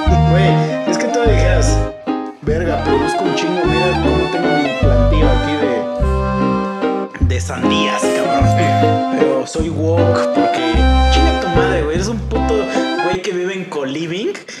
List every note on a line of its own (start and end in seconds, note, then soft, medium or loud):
0.00 0.11 G5 medium
0.06 0.58 D#2 medium
0.06 0.69 A#3 loud
0.06 0.69 F5 medium
0.46 0.68 A#3 medium
0.46 0.68 D#4 medium
0.46 0.69 G4 medium
0.46 0.69 A#4 medium
0.69 0.86 C4 medium
0.69 0.88 D#5 medium
0.85 1.07 A#3 medium
0.85 1.08 A#3 medium
0.85 1.08 D#4 medium
0.85 1.08 G4 soft
0.85 1.09 A#4 medium
0.85 1.10 D5 medium
1.08 1.27 D4 medium
1.08 1.29 F5 medium
1.26 1.78 G#1 medium
1.26 1.87 C4 medium
1.26 1.88 D#5 medium
1.66 1.88 C4 soft
1.66 1.88 D#4 medium
1.66 1.89 G4 soft
1.66 1.89 G#4 medium
2.07 2.28 C4 medium
2.07 2.29 D#4 medium
2.07 2.29 G4 medium
2.07 2.29 G#4 medium
2.47 2.99 F1 medium
2.67 2.76 D4 medium
2.67 2.80 F5 medium
2.78 2.87 D#4 medium
2.78 2.88 G5 medium
2.86 3.08 C4 medium
2.86 3.08 D#4 medium
2.86 2.94 F4 medium
2.86 3.09 F4 soft
2.86 3.09 G#4 medium
2.86 2.95 G#5 medium
2.93 3.01 G4 medium
2.93 3.04 A#5 medium
3.00 3.16 F4 medium
3.00 3.16 G#5 loud
3.15 3.26 D4 medium
3.15 3.27 F5 medium
3.24 3.47 C4 soft
3.24 3.56 D#4 medium
3.24 3.47 D#4 soft
3.24 3.47 F4 soft
3.24 3.47 G#4 medium
3.24 3.58 G5 medium
3.56 3.66 F4 medium
3.56 3.65 G#5 medium
3.64 4.16 D2 medium
3.64 3.93 F#4 loud
3.64 3.97 A5 loud
3.95 4.04 E4 medium
3.95 4.04 G5 medium
4.03 4.25 C4 medium
4.03 4.26 D4 medium
4.03 4.26 F#4 medium
4.03 4.35 F#4 medium
4.03 4.26 A4 medium
4.03 4.36 A5 medium
4.33 4.41 D4 medium
4.33 4.43 F#5 medium
4.42 4.64 C4 medium
4.42 4.63 D4 medium
4.42 4.65 D4 medium
4.42 4.65 F#4 medium
4.42 4.65 A4 medium
4.42 4.66 F#5 loud
4.62 4.81 C4 medium
4.62 4.85 E5 medium
4.79 5.34 G1 medium
4.79 5.11 B3 medium
4.79 5.14 D5 medium
5.11 5.21 G#3 medium
5.11 5.23 C5 medium
5.21 5.43 B3 medium
5.21 5.61 D4 medium
5.21 5.43 D4 medium
5.21 5.43 G4 medium
5.21 5.44 B4 medium
5.21 5.64 G5 medium
5.60 6.00 B3 medium
5.60 5.82 B3 soft
5.60 5.83 D4 soft
5.60 5.83 G4 soft
5.60 5.83 B4 medium
5.60 6.04 D5 medium
6.00 6.53 C2 medium
6.00 7.03 G3 medium
6.00 7.05 C5 medium
6.40 6.62 C4 medium
6.40 6.63 D#4 soft
6.40 6.63 G4 soft
6.40 6.64 A#4 medium
6.82 7.04 C4 medium
6.82 7.04 D#4 medium
6.82 7.04 G4 medium
6.82 7.04 A#4 medium
7.21 7.73 F2 medium
7.63 7.99 G#3 medium
7.63 7.84 C4 medium
7.63 7.84 D#4 medium
7.63 7.85 F4 medium
7.63 7.85 G#4 medium
7.63 8.03 C5 medium
8.00 8.22 C4 medium
8.00 8.23 C4 medium
8.00 8.23 D#4 soft
8.00 8.24 F4 medium
8.00 8.24 G#4 medium
8.00 8.27 D#5 medium
8.21 8.40 C#4 medium
8.25 8.42 F5 loud
8.38 8.91 G#2 medium
8.38 9.34 C4 medium
8.43 9.37 F5 medium
8.81 9.02 C4 medium
8.81 9.02 D#4 medium
8.81 9.02 G#4 medium
8.81 9.02 A#4 medium
9.19 9.40 C4 medium
9.19 9.40 D#4 medium
9.19 9.40 G#4 medium
9.19 9.41 A#4 medium
9.59 10.09 G2 medium
9.97 10.33 B3 medium
9.97 10.18 D4 medium
9.97 10.18 F4 medium
9.97 10.19 G4 medium
9.97 10.19 B4 medium
9.97 10.36 D5 medium
10.34 10.56 D4 medium
10.34 10.57 D4 medium
10.34 10.57 F4 medium
10.34 10.58 G4 medium
10.34 10.58 F5 loud
10.38 10.58 B4 medium
10.56 10.75 E4 medium
10.56 10.75 G5 loud
10.74 11.26 C2 medium
10.74 11.73 C4 loud
10.74 11.73 G5 loud
11.14 11.36 C4 medium
11.14 11.36 F4 medium
11.14 11.37 G#4 soft
11.14 11.37 C5 medium
11.54 11.80 C2 medium
11.54 11.77 C4 medium
11.54 11.77 E4 medium
11.54 11.77 G4 medium
11.54 11.77 A#4 medium
11.95 12.47 C2 medium
12.35 12.56 C4 medium
12.35 12.72 C4 medium
12.35 12.56 E4 medium
12.35 12.56 G4 medium
12.35 12.57 C5 medium
12.35 12.77 E5 medium
12.74 12.96 C4 medium
12.74 12.95 E4 medium
12.74 12.96 E4 medium
12.74 12.96 G4 medium
12.74 12.97 C5 medium
12.74 13.00 G5 medium
12.96 13.14 F4 medium
12.96 13.14 G#5 medium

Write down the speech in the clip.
güey, es que tú dijeras, verga, produzco un chingo. Mira cómo tengo mi plantío aquí de, de sandías, cabrón. Pero soy woke porque. Chinga tu madre, güey. Eres un puto güey que vive en co-living